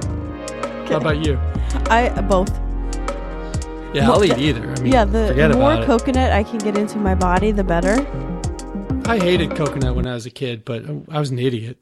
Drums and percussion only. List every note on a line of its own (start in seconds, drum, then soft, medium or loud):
0.02 kick medium
0.02 closed hi-hat soft
0.06 kick medium
0.10 kick soft
0.14 kick soft
0.17 kick soft
0.21 kick soft
0.25 kick soft
0.29 kick soft
0.48 closed hi-hat medium
0.63 snare loud
0.63 closed hi-hat soft
1.09 kick loud
1.24 kick loud
1.24 closed hi-hat soft
1.55 kick loud
1.70 closed hi-hat medium
1.86 snare loud
1.86 closed hi-hat soft
2.32 closed hi-hat medium
2.47 kick medium
2.47 closed hi-hat soft
2.93 closed hi-hat medium
3.08 snare loud
3.08 closed hi-hat soft
3.54 kick loud
3.54 closed hi-hat medium
3.62 closed hi-hat soft
4.00 kick loud
4.15 kick loud
4.15 closed hi-hat medium
4.19 closed hi-hat soft
4.23 closed hi-hat soft
4.27 snare loud
4.27 closed hi-hat soft
4.31 closed hi-hat medium
4.34 closed hi-hat soft
4.38 closed hi-hat soft
4.42 kick loud
4.42 closed hi-hat soft
4.77 closed hi-hat medium
4.92 snare medium
4.92 closed hi-hat medium
5.53 snare loud
5.53 closed hi-hat soft
5.99 closed hi-hat medium
6.14 closed hi-hat medium
6.60 closed hi-hat medium
6.75 snare loud
6.75 closed hi-hat medium
7.21 closed hi-hat medium
7.37 kick medium
7.37 cross-stick medium
7.37 snare medium
7.37 closed hi-hat medium
7.83 closed hi-hat soft
7.85 closed hi-hat soft
7.88 closed hi-hat soft
7.90 closed hi-hat soft
7.93 closed hi-hat medium
7.95 cross-stick medium
7.95 snare loud
7.95 closed hi-hat medium
7.98 closed hi-hat medium
8.44 kick loud
8.44 closed hi-hat medium
8.59 closed hi-hat medium
8.90 kick loud
9.05 kick loud
9.05 cross-stick medium
9.05 closed hi-hat medium
9.20 snare loud
9.20 closed hi-hat medium
9.36 kick loud
9.51 cross-stick medium
9.66 snare medium
9.66 closed hi-hat medium
9.82 kick medium
9.82 closed hi-hat medium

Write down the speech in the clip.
How about you? I both. Yeah, Well, I'll eat the- either. I mean, yeah, the forget more about it. coconut I can get into my body, the better. I hated coconut when I was a kid, but I was an idiot.